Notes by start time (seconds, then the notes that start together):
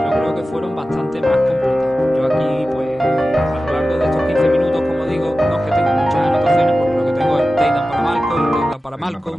Already playing: G2 D#3 A#3 G4 D#5 F5 G5
0.12 D#3 A#3 G4 D#5
0.52 A#3 G4
0.89 D#3 A#3 G4
1.23 C2 C5
1.62 C4 G4
1.98 D#3 C4 G4
2.30 D#3 C4 G4 D#5
2.68 C4 G4
3.00 D#3 C4 G4 F5
3.18 D5
3.34 D#2 D#5
3.67 C4 G4 D5
4.01 D#3 D#5
4.05 C4 G4
4.19 D5
4.35 D#3 C4 G4 C5
4.73 C4 G4
5.08 D#3 C4 G4
5.39 G#1 D#5
5.71 F5
5.76 C4 F4
5.86 G5
5.98 G#5
6.06 A#5
6.13 D#3 C4 F4 G#5
6.23 G5
6.34 D#5
6.46 D#3 C4 F4 F5
6.86 C4 F4
7.21 D#3 C4 F4 G5
7.39 D#5
7.57 A#1 F5
7.93 G5
7.98 A#3 F4
8.04 G#5
8.15 A#5
8.23 C6
8.31 D6
8.36 D3 A#3 F4 D#6
8.44 D6
8.53 C6
8.62 A#5